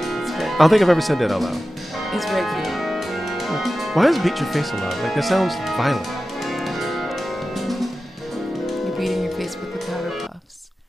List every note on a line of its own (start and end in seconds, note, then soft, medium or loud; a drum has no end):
0.00 0.25 B1 loud
0.00 1.87 C#3 medium
0.00 1.87 D#3 medium
0.00 0.26 G#3 medium
0.00 0.27 B3 medium
0.00 1.87 B3 medium
0.00 0.29 D#4 medium
0.00 1.87 D#4 medium
0.00 0.27 F4 medium
0.00 0.28 G#4 medium
0.00 0.28 B4 loud
0.00 0.28 F5 loud
0.00 kick soft
0.00 hi-hat pedal medium
0.00 ride medium
0.27 0.39 B2 medium
0.27 0.39 F3 medium
0.27 0.39 G#3 medium
0.27 0.41 F4 medium
0.27 snare medium
0.27 ride medium
0.31 0.41 B4 medium
0.31 0.41 D#5 medium
0.31 0.41 G#5 loud
0.40 0.76 C#2 loud
0.40 0.65 F3 medium
0.40 0.65 G#3 loud
0.40 0.64 B3 loud
0.40 kick soft
0.40 ride medium
0.44 0.67 G#4 medium
0.44 0.67 D#5 medium
0.44 0.66 F5 loud
0.44 0.66 B5 loud
0.65 0.78 A#3 medium
0.65 0.79 F#4 medium
0.65 0.79 B4 medium
0.65 0.79 D#5 loud
0.65 0.79 A#5 loud
0.77 1.14 D#2 loud
0.77 1.15 B2 medium
0.77 1.15 F3 medium
0.77 1.16 G#3 medium
0.77 1.17 F4 medium
0.77 1.17 B4 medium
0.77 kick soft
0.77 hi-hat pedal medium
0.77 ride medium
0.81 1.17 D#5 medium
0.81 1.17 G#5 medium
1.03 ride medium
1.14 1.51 F2 medium
1.27 snare medium
1.40 snare loud
1.52 1.89 F#2 medium
1.52 snare medium
1.52 hi-hat pedal medium
1.77 kick medium
1.77 crash loud
1.89 2.26 G#2 loud
1.89 4.88 C3 medium
1.89 2.13 D#3 loud
1.89 2.13 F#3 loud
1.89 6.38 G#3 medium
1.89 6.38 A#3 medium
1.89 2.13 C4 loud
1.89 6.38 G#4 medium
1.89 2.14 A#4 loud
1.89 2.14 D#5 loud
1.89 2.14 F#5 medium
1.89 2.14 C6 loud
1.89 kick soft
2.15 2.52 C3 loud
2.15 2.53 D#3 medium
2.15 2.53 G#3 loud
2.15 2.53 F#4 loud
2.15 2.53 C5 medium
2.15 2.53 D#5 medium
2.15 2.53 G#5 loud
2.27 2.64 F2 medium
2.27 kick soft
2.27 hi-hat pedal medium
2.27 ride medium
2.52 2.63 C4 medium
2.52 2.64 D#4 medium
2.52 2.66 D#4 medium
2.52 2.65 F#4 medium
2.52 2.66 A#4 medium
2.52 2.66 C5 medium
2.52 2.66 F#5 loud
2.52 kick medium
2.64 3.01 D#2 medium
2.64 3.02 F#3 medium
2.64 3.02 C4 medium
2.64 3.04 C4 medium
2.64 3.03 D#4 medium
2.64 kick soft
2.64 ride medium
2.68 3.05 F#4 medium
2.68 3.04 A#4 medium
2.68 3.05 D#5 loud
3.02 3.39 F#2 loud
3.02 3.38 F#3 medium
3.02 3.38 C4 medium
3.02 3.40 D#4 medium
3.02 3.38 F4 medium
3.02 3.39 A#4 medium
3.02 3.40 C5 medium
3.02 kick soft
3.02 hi-hat pedal medium
3.02 ride medium
3.06 3.40 F5 medium
3.27 ride medium
3.40 3.63 D#2 loud
3.40 3.65 D#3 loud
3.40 3.65 F#3 medium
3.40 3.65 C4 medium
3.40 3.67 A#4 medium
3.40 3.67 D#5 medium
3.40 3.67 F#5 medium
3.40 3.66 C6 loud
3.40 kick soft
3.40 ride medium
3.65 4.01 C3 medium
3.65 4.01 D#3 medium
3.65 4.00 G#3 medium
3.65 4.02 F#4 medium
3.65 4.02 C5 loud
3.65 4.02 D#5 medium
3.65 4.02 G#5 loud
3.65 muted upright bass stroke soft
3.65 snare medium
3.65 ride medium
3.77 4.14 C#2 medium
3.77 hi-hat pedal medium
4.02 4.14 C4 medium
4.02 4.15 D#4 medium
4.02 4.17 D#4 medium
4.02 4.15 F#4 medium
4.02 4.17 A#4 medium
4.02 4.17 C5 medium
4.02 4.17 F#5 loud
4.02 kick medium
4.02 ride medium
4.15 4.52 C2 medium
4.15 4.52 F#3 medium
4.15 4.52 C4 medium
4.15 4.55 C4 medium
4.15 4.54 D#4 medium
4.15 4.55 F#4 medium
4.15 4.55 A#4 medium
4.15 4.55 D#5 loud
4.15 kick soft
4.15 ride medium
4.40 snare soft
4.53 4.90 A#1 loud
4.53 4.91 F#3 medium
4.53 4.91 C4 medium
4.53 4.93 D#4 medium
4.53 4.91 F4 medium
4.53 4.93 A#4 medium
4.53 4.93 C5 medium
4.53 4.93 F5 loud
4.53 kick soft
4.53 hi-hat pedal medium
4.53 ride medium
4.78 ride medium
4.90 5.27 F#1 loud
4.90 5.14 C#3 medium
4.90 6.40 E3 medium
4.90 5.14 E3 medium
4.90 5.14 G#3 medium
4.90 kick soft
4.90 ride medium
4.95 5.16 E4 medium
4.95 5.16 A#4 medium
4.95 5.16 C#5 medium
4.95 5.16 G#5 loud
5.15 5.50 A#3 medium
5.15 5.50 C#4 medium
5.15 5.52 C#4 medium
5.15 5.51 E4 medium
5.15 5.52 A#4 medium
5.15 kick medium
5.19 5.53 G#4 medium
5.19 5.53 E5 loud
5.29 5.65 G#1 loud
5.29 kick soft
5.29 hi-hat pedal medium
5.29 ride medium
5.54 5.91 E3 medium
5.54 5.91 A#3 medium
5.54 5.93 C#4 medium
5.54 5.91 D#4 medium
5.54 5.93 G#4 loud
5.54 5.93 A#4 medium
5.54 5.93 D#5 loud
5.54 ride medium
5.66 6.03 A#1 medium
5.66 kick soft
5.66 ride medium
5.91 snare soft
6.04 6.27 B1 loud
6.04 6.15 B3 medium
6.04 6.18 C#4 medium
6.04 kick soft
6.04 hi-hat pedal medium
6.04 ride medium
6.08 6.18 G#3 medium
6.08 6.18 E4 medium
6.08 6.18 B4 medium
6.29 6.64 F3 medium
6.29 6.64 G#3 medium
6.29 6.65 B3 medium
6.29 6.64 C#4 medium
6.29 6.66 F4 medium
6.29 6.65 G#4 medium
6.29 6.65 C#5 medium
6.29 muted upright bass stroke soft
6.29 ride medium
6.41 6.78 C#2 medium
6.41 7.16 D#3 medium
6.41 7.17 B3 medium
6.41 7.16 C#4 medium
6.41 7.16 F4 medium
6.41 kick soft
6.41 ride medium
6.66 7.04 G#3 medium
6.66 7.04 B3 medium
6.66 7.06 D#4 medium
6.66 7.04 F4 medium
6.66 7.06 G#4 medium
6.66 7.06 B4 medium
6.66 7.06 F5 loud
6.66 kick loud
6.66 crash medium
6.79 7.02 A#1 medium
6.79 hi-hat pedal medium
7.04 7.76 D#3 medium
7.04 7.76 F#3 medium
7.04 7.77 A#3 medium
7.04 7.75 C4 medium
7.04 7.77 D#4 medium
7.04 7.77 F#4 medium
7.04 7.77 C5 medium
7.04 muted upright bass stroke soft
7.16 7.53 G#1 medium
7.16 7.91 C3 medium
7.16 7.91 G#3 medium
7.16 7.91 A#3 medium
7.16 7.91 F#4 medium
7.16 kick soft
7.16 ride medium
7.42 kick medium
7.54 7.91 D#2 loud
7.54 hi-hat pedal medium
7.54 high tom medium
7.68 snare medium
7.80 snare loud
7.93 8.05 C#2 medium
7.93 kick medium
7.93 crash medium
8.05 8.17 B1 medium
8.17 8.29 G#1 medium
8.17 8.54 G#3 medium
8.17 8.54 D#4 medium
8.17 8.54 F4 medium
8.17 8.54 A#4 medium
8.17 kick medium
8.17 crash medium
8.30 8.67 F2 medium
8.30 8.88 G#3 medium
8.30 8.88 B3 medium
8.30 8.88 C#4 medium
8.30 8.88 D#4 medium
8.30 8.89 F4 medium
8.30 hi-hat pedal medium
8.55 8.95 G#3 medium
8.55 8.95 F4 medium
8.55 kick medium
8.55 ride soft
8.59 8.95 D#4 medium
8.59 8.95 B4 medium
8.68 8.82 D#2 medium
8.68 kick soft
8.68 ride medium
8.81 8.93 C#2 medium
8.93 9.05 B1 medium
8.93 9.30 G#3 medium
8.93 9.30 D#4 medium
8.93 9.30 F4 medium
8.93 9.30 A#4 medium
8.93 kick medium
9.06 9.42 F2 medium
9.06 kick soft
9.06 hi-hat pedal medium
9.06 ride medium
9.31 9.44 F3 medium
9.31 9.44 B3 medium
9.31 9.45 D#4 medium
9.31 9.44 G#4 medium
9.31 ride soft
9.44 9.80 F#2 medium
9.44 9.68 E3 medium
9.44 9.69 A#3 medium
9.44 9.68 C#4 medium
9.44 9.68 G#4 medium
9.44 kick soft
9.44 ride medium
9.72 9.82 G#3 medium
9.72 9.82 C#4 medium
9.72 9.82 E4 medium
9.72 9.82 A#4 medium
9.81 10.18 C#2 medium
9.81 10.08 G#3 medium
9.81 10.07 C#4 medium
9.81 10.08 E4 medium
9.81 10.08 B4 medium
9.81 kick soft
9.81 hi-hat pedal medium
9.81 ride medium
10.09 10.27 A#3 medium
10.09 10.27 E4 medium
10.09 10.27 G#4 medium
10.09 10.27 C#5 medium
10.19 10.27 A#1 medium
10.19 kick soft
10.19 ride medium